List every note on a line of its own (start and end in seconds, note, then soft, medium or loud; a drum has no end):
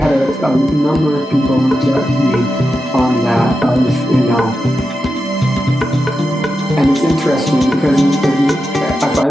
0.03 0.51 C3 medium
0.03 0.51 E3 medium
0.03 9.23 G3 medium
0.03 0.52 B3 medium
0.03 7.69 C4 medium
0.03 9.23 D4 medium
0.03 0.52 D4 medium
0.03 6.14 E4 medium
0.03 6.14 D5 medium
0.03 9.23 C6 medium
0.29 cross-stick medium
0.29 shaker medium
0.43 shaker soft
0.54 0.66 C3 medium
0.54 0.66 E3 medium
0.54 0.66 B3 medium
0.54 0.67 G4 medium
0.54 9.23 D5 medium
0.54 shaker soft
0.68 high conga medium
0.73 6.18 E5 medium
0.80 shaker medium
0.95 high conga medium
1.06 shaker soft
1.31 1.43 C3 medium
1.31 1.43 E3 medium
1.31 1.43 B3 medium
1.31 1.44 G4 medium
1.31 shaker medium
1.45 high conga medium
1.45 shaker soft
1.56 1.79 C3 medium
1.56 1.80 E3 medium
1.56 1.80 B3 medium
1.56 1.80 D4 medium
1.56 shaker soft
1.71 cross-stick medium
1.71 high conga soft
1.82 2.05 C3 medium
1.82 2.05 E3 medium
1.82 2.05 B3 medium
1.82 2.05 D4 medium
1.82 shaker medium
1.97 cross-stick medium
1.97 shaker soft
2.08 2.56 C3 medium
2.08 2.57 E3 medium
2.08 2.57 B3 medium
2.08 2.57 D4 medium
2.08 shaker soft
2.34 cross-stick medium
2.34 shaker medium
2.48 shaker soft
2.59 2.71 C3 medium
2.59 2.71 E3 medium
2.59 2.72 B3 medium
2.59 2.72 G4 medium
2.59 shaker soft
2.73 high conga medium
2.85 shaker medium
2.98 high conga medium
2.98 shaker soft
3.11 shaker soft
3.36 3.48 C3 medium
3.36 3.48 E3 medium
3.36 3.48 B3 medium
3.36 3.49 G4 medium
3.36 shaker medium
3.51 high conga medium
3.51 shaker soft
3.61 3.85 C3 medium
3.61 3.85 E3 medium
3.61 3.85 B3 medium
3.61 3.85 D4 medium
3.61 cross-stick medium
3.61 shaker soft
3.76 high conga medium
3.87 4.10 C3 medium
3.87 4.10 E3 medium
3.87 4.10 B3 medium
3.87 4.11 D4 medium
3.87 shaker medium
4.02 shaker soft
4.13 4.62 C3 medium
4.13 4.62 E3 medium
4.13 4.62 B3 medium
4.13 4.62 D4 medium
4.13 shaker soft
4.39 cross-stick medium
4.39 shaker medium
4.53 shaker soft
4.64 4.76 C3 medium
4.64 4.77 E3 medium
4.64 4.77 B3 medium
4.64 4.77 G4 medium
4.64 shaker soft
4.78 high conga medium
4.90 shaker medium
5.04 high conga medium
5.04 shaker soft
5.16 shaker soft
5.41 5.53 C3 medium
5.41 5.54 E3 medium
5.41 5.54 B3 medium
5.41 5.54 G4 medium
5.41 shaker medium
5.56 high conga medium
5.56 shaker soft
5.67 5.90 C3 medium
5.67 5.90 E3 medium
5.67 5.90 B3 medium
5.67 5.90 D4 medium
5.67 shaker soft
5.81 cross-stick medium
5.81 high conga medium
5.92 6.15 C3 medium
5.92 6.15 E3 medium
5.92 6.16 B3 medium
5.92 6.16 D4 medium
5.92 shaker medium
6.07 cross-stick medium
6.07 shaker soft
6.18 6.67 D#3 medium
6.18 9.23 D#3 medium
6.18 6.67 G3 medium
6.18 9.23 A#3 medium
6.18 6.67 D4 medium
6.18 9.23 F4 medium
6.18 6.67 F4 medium
6.18 9.23 A#4 medium
6.18 shaker soft
6.44 9.23 G5 medium
6.44 cross-stick medium
6.44 shaker medium
6.58 shaker soft
6.69 6.82 D#3 medium
6.69 6.82 G3 medium
6.69 6.82 D4 medium
6.69 6.82 A#4 medium
6.69 9.23 F5 medium
6.69 shaker soft
6.84 high conga medium
6.95 shaker medium
7.10 high conga medium
7.10 shaker soft
7.21 shaker soft
7.46 7.58 D#3 medium
7.46 7.59 G3 medium
7.46 7.59 D4 medium
7.46 7.59 A#4 medium
7.46 shaker medium
7.61 high conga medium
7.61 shaker soft
7.72 7.95 D#3 medium
7.72 7.95 G3 medium
7.72 7.95 D4 medium
7.72 7.95 F4 medium
7.72 cross-stick medium
7.72 shaker soft
7.86 high conga medium
7.97 8.20 D#3 medium
7.97 8.21 G3 medium
7.97 8.21 D4 medium
7.97 8.21 F4 medium
7.97 shaker medium
8.12 shaker soft
8.23 8.72 D#3 medium
8.23 8.72 G3 medium
8.23 8.72 D4 medium
8.23 8.72 F4 medium
8.23 8.56 G4 medium
8.23 shaker soft
8.49 cross-stick medium
8.49 shaker medium
8.64 shaker soft
8.74 8.87 D#3 medium
8.74 8.87 G3 medium
8.74 8.87 D4 medium
8.74 9.07 G4 medium
8.74 8.87 A#4 loud
8.74 shaker soft
8.89 high conga medium
9.00 shaker medium
9.14 high conga medium
9.14 shaker soft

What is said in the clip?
had a, a number of people reach out to me on that of, you know, and it's interesting because if you if I